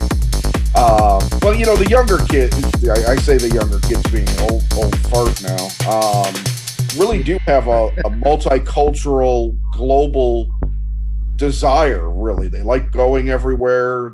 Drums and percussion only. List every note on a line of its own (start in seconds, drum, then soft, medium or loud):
0.00 closed hi-hat medium
0.00 tambourine soft
0.11 kick loud
0.11 closed hi-hat medium
0.11 ride medium
0.11 tambourine soft
0.22 closed hi-hat medium
0.22 mid tom medium
0.22 tambourine soft
0.32 closed hi-hat medium
0.32 open hi-hat loud
0.32 ride medium
0.32 tambourine medium
0.44 closed hi-hat medium
0.44 tambourine soft
0.54 kick loud
0.54 snare loud
0.54 closed hi-hat medium
0.54 mid tom medium
0.54 ride medium
0.54 tambourine soft
0.66 closed hi-hat medium
0.66 tambourine soft
0.76 closed hi-hat medium
0.76 open hi-hat loud
0.76 ride medium
0.76 tambourine medium
0.88 closed hi-hat medium
0.88 mid tom medium
0.88 tambourine soft
0.98 kick loud
0.98 closed hi-hat medium
0.98 ride medium
0.98 tambourine soft
1.09 closed hi-hat soft
1.09 tambourine soft
1.20 closed hi-hat medium
1.20 open hi-hat loud
1.20 mid tom medium
1.20 ride medium
1.20 tambourine medium
1.31 closed hi-hat medium
1.31 tambourine soft
1.42 kick loud
1.42 snare loud
1.42 closed hi-hat medium
1.42 ride medium
1.42 tambourine soft
1.53 closed hi-hat medium
1.53 mid tom medium
1.53 tambourine soft
1.64 closed hi-hat medium
1.64 open hi-hat loud
1.64 ride medium
1.64 tambourine medium
1.75 snare medium
1.75 closed hi-hat medium
1.75 tambourine soft
1.86 kick loud
1.86 closed hi-hat medium
1.86 mid tom medium
1.86 ride medium
1.86 tambourine soft
1.97 closed hi-hat medium
1.97 tambourine soft
2.07 closed hi-hat medium
2.07 open hi-hat loud
2.07 ride medium
2.07 tambourine medium
2.19 closed hi-hat soft
2.19 mid tom medium
2.19 tambourine soft
2.30 kick loud
2.30 snare loud
2.30 closed hi-hat medium
2.30 ride medium
2.30 tambourine soft
2.41 closed hi-hat medium
2.41 tambourine soft
2.52 open hi-hat loud
2.52 open hi-hat medium
2.52 mid tom medium
2.52 ride medium
2.52 tambourine medium
2.63 closed hi-hat soft
2.63 tambourine soft
2.73 kick loud
2.73 closed hi-hat medium
2.73 ride medium
2.73 tambourine soft
2.85 closed hi-hat soft
2.85 mid tom medium
2.85 tambourine soft
2.95 closed hi-hat medium
2.95 open hi-hat loud
2.95 ride medium
2.95 tambourine medium
3.07 closed hi-hat medium
3.07 tambourine soft
3.17 kick loud
3.17 snare loud
3.17 closed hi-hat medium
3.17 closed hi-hat loud
3.17 mid tom medium
3.17 ride medium
3.17 tambourine soft
3.29 closed hi-hat medium
3.29 tambourine soft
3.39 snare soft
3.39 closed hi-hat medium
3.39 open hi-hat loud
3.39 ride medium
3.39 tambourine medium
3.50 closed hi-hat medium
3.50 mid tom medium
3.50 tambourine soft
3.61 kick loud
3.61 closed hi-hat medium
3.61 ride medium
3.61 tambourine soft
3.72 closed hi-hat medium
3.72 tambourine soft
3.83 closed hi-hat medium
3.83 open hi-hat loud
3.83 mid tom medium
3.83 ride medium
3.83 tambourine medium
3.94 closed hi-hat medium
3.94 tambourine soft
4.05 kick loud
4.05 snare loud
4.05 closed hi-hat medium
4.05 ride medium
4.05 tambourine soft
4.16 closed hi-hat medium
4.16 mid tom medium
4.16 tambourine soft
4.26 snare loud
4.26 closed hi-hat medium
4.26 open hi-hat loud
4.26 ride medium
4.26 tambourine medium
4.38 snare loud
4.38 closed hi-hat medium
4.38 tambourine soft
4.49 kick loud
4.49 closed hi-hat medium
4.49 closed hi-hat loud
4.49 mid tom medium
4.49 ride medium
4.49 tambourine soft
4.60 closed hi-hat soft
4.60 tambourine soft
4.71 closed hi-hat medium
4.71 open hi-hat loud
4.71 ride medium
4.71 tambourine medium
4.82 closed hi-hat medium
4.82 mid tom medium
4.82 tambourine soft
4.92 kick loud
4.92 snare loud
4.92 closed hi-hat loud
4.92 closed hi-hat medium
4.92 ride medium
4.92 tambourine soft
5.04 closed hi-hat medium
5.04 tambourine soft
5.14 closed hi-hat medium
5.14 open hi-hat loud
5.14 mid tom medium
5.14 ride medium
5.14 tambourine medium
5.26 snare medium
5.26 closed hi-hat medium
5.26 tambourine soft
5.36 closed hi-hat medium
5.36 ride medium
5.36 tambourine soft
5.47 closed hi-hat medium
5.47 mid tom medium
5.47 tambourine soft
5.58 closed hi-hat medium
5.58 open hi-hat loud
5.58 ride medium
5.58 tambourine medium
5.69 closed hi-hat medium
5.69 tambourine soft
5.80 snare loud
5.80 closed hi-hat medium
5.80 mid tom medium
5.80 ride medium
5.80 tambourine soft
5.91 closed hi-hat medium
5.91 tambourine soft
6.01 open hi-hat medium
6.01 open hi-hat loud
6.01 ride medium
6.01 tambourine medium
6.13 closed hi-hat medium
6.13 mid tom medium
6.13 tambourine soft
6.24 snare loud
6.24 closed hi-hat medium
6.24 ride medium
6.24 tambourine soft
6.35 snare loud
6.35 closed hi-hat medium
6.35 tambourine soft
6.46 snare loud
6.46 closed hi-hat medium
6.46 open hi-hat loud
6.46 mid tom medium
6.46 ride medium
6.46 tambourine medium
6.57 closed hi-hat medium
6.57 tambourine soft
6.67 closed hi-hat medium
6.67 ride medium
6.67 tambourine soft
6.79 closed hi-hat medium
6.79 mid tom medium
6.79 tambourine soft
6.89 snare soft
6.89 closed hi-hat medium
6.89 open hi-hat loud
6.89 ride medium
6.89 tambourine medium
7.01 closed hi-hat medium
7.01 tambourine soft
7.12 crash medium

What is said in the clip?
um, well, you know, the younger kid, I, I say the younger kids being an old old fart now, um, really do have a, a multicultural, global desire. Really, they like going everywhere.